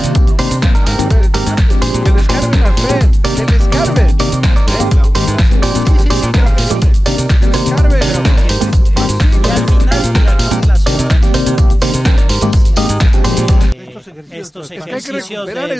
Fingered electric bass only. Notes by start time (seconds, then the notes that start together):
0.04 C3
0.15 C2
0.28 muted fingered electric bass stroke
0.39 C3
0.51 C3
0.63 C2
0.87 G#2
0.99 G#2
1.11 G#1
1.34 G#2
1.47 G#2
1.58 G#1
1.82 A#2
1.94 A#2
2.06 A#1
2.18 muted fingered electric bass stroke
2.29 A#2
2.41 A#2
2.53 A#1
2.77 A#2
2.89 A#2
3.01 C2
3.25 C3
3.37 C3
3.49 C2
3.73 C3
3.85 C3
3.96 C2
4.09 muted fingered electric bass stroke
4.20 C3
4.32 C3
4.44 C2
4.67 G#2
4.80 G#2
4.91 G#1
5.04 muted fingered electric bass stroke
5.15 G#2
5.27 G#2
5.39 G#1
5.63 A#2
5.75 A#2
5.87 A#1
5.99 muted fingered electric bass stroke
6.11 A#2
6.23 A#2
6.34 A#1
6.58 A#2
6.71 A#2
6.82 C2
6.95 muted fingered electric bass stroke
7.06 C3
7.18 C3
7.30 C2
7.54 C3
7.66 C3
7.78 C2
7.90 muted fingered electric bass stroke
8.02 C3
8.14 C3
8.25 C2
8.49 G#2
8.62 G#2
8.73 G#1
8.85 muted fingered electric bass stroke
8.97 G#2
9.09 G#2
9.20 G#1
9.44 A#2
9.56 A#2
9.68 A#1
9.80 muted fingered electric bass stroke
9.92 A#2
10.04 A#2
10.15 A#1
10.39 A#2
10.51 A#2
10.63 C2
10.75 muted fingered electric bass stroke
10.87 C3
10.99 C3
11.11 C2
11.34 C3
11.46 C3
11.58 C2
11.70 muted fingered electric bass stroke
11.82 C3
11.94 C3
12.06 C2
12.30 G#2
12.41 G#2
12.53 G#1
12.77 G#2
12.89 G#2
13.01 G#1
13.25 A#2
13.37 A#2
13.49 A#1
13.61 muted fingered electric bass stroke